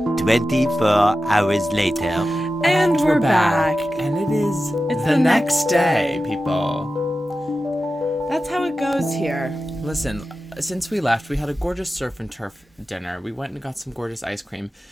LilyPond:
<<
  \new Staff \with { instrumentName = "Steel tongue drum" } { \time 7/8 \key d \mixolydian \tempo 4 = 91 << { <e'' c'''>16 c'''8. b''16 a''8 e''16 b''8 b''8. a''16 | c'''16 c'''8. b''16 a''8 e''16 b''8 b''8. a''16~ | a''16 b''8. a''16 g''8 d''16 a''8 a''8. g''16 | c'''16 b''8. r16 g''8 d''16 a''8 a''8. g''16~ |
g''16 r2. r16 | r2. r8 | } \\ { e'8 r16 d''8 r16 e'8 r16 d''8 r16 e'8 | e'8 r16 d''8 r16 e'8 r16 d''8 r16 e'8 | d'8 r16 b'8 r16 d'8 r16 b'8 r16 d'8 | d'8 r16 b'8 r16 d'8 r16 b'8 r16 d'8 |
r2. r8 | r2. r8 | } >> }
  \new Staff \with { instrumentName = "Steel tongue drum" } { \clef bass \time 7/8 \key d \mixolydian e2.~ e8 | e2.~ e8 | d2.~ d8 | d2.~ d8 |
<e e' e''>2.~ <e e' e''>8~ | <e e' e''>2.~ <e e' e''>8 | }
>>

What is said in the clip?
24 hours later. And, we're, back. and it is It's the, the next next day, day. people. That's how it goes here. Listen, since we left, we had a gorgeous surf and turf dinner. We went and got some gorgeous ice cream,